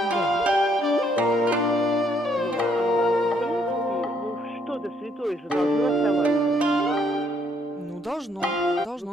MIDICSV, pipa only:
0, 0, Header, 1, 2, 480
1, 0, Start_track
1, 0, Tempo, 711744
1, 1749, Time_signature, 4, 2, 24, 8
1, 2234, Tempo, 731707
1, 5870, End_track
2, 0, Start_track
2, 0, Title_t, "Pipa"
2, 0, Program_c, 0, 105
2, 71, Note_on_c, 0, 65, 89
2, 297, Note_off_c, 0, 65, 0
2, 310, Note_on_c, 0, 67, 90
2, 763, Note_off_c, 0, 67, 0
2, 796, Note_on_c, 0, 58, 82
2, 973, Note_off_c, 0, 58, 0
2, 992, Note_on_c, 0, 65, 67
2, 1027, Note_on_c, 0, 62, 89
2, 1034, Note_off_c, 0, 65, 0
2, 1674, Note_off_c, 0, 62, 0
2, 1703, Note_on_c, 0, 60, 57
2, 1745, Note_off_c, 0, 60, 0
2, 1748, Note_on_c, 0, 58, 68
2, 2682, Note_off_c, 0, 58, 0
2, 3679, Note_on_c, 0, 62, 74
2, 4135, Note_off_c, 0, 62, 0
2, 4161, Note_on_c, 0, 62, 83
2, 4383, Note_off_c, 0, 62, 0
2, 4398, Note_on_c, 0, 65, 81
2, 4621, Note_off_c, 0, 65, 0
2, 4621, Note_on_c, 0, 62, 81
2, 4732, Note_off_c, 0, 62, 0
2, 5589, Note_on_c, 0, 65, 80
2, 5870, Note_off_c, 0, 65, 0
2, 5870, End_track
0, 0, End_of_file